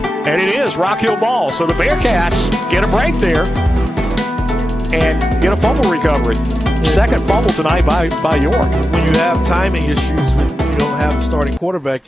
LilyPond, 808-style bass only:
\new Staff \with { instrumentName = "808-style bass" } { \clef bass \time 4/4 \key d \mixolydian \tempo 4 = 145 r1 | e,,8. e,,8. e,,8 r8 e,,4. | e,,8 e,8 r8 e,,8 r8 e,,4 d,,16 e,,16 | a,,8. a,,8 e,16 a,,8 r8 a,,4. |
a,,8 a,,4 a,,8 r8 a,,4 r8 | c,8. c,8. c,8 r8 c,4. | c,8 c8 r8 c,8 r8 c,4 b,,16 c,16 | }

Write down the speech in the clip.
And it is Rock Hill ball. So the Bearcats get a break there and get a fumble recovery. Second fumble tonight by, by York. When you have timing issues when you don't have the starting quarterback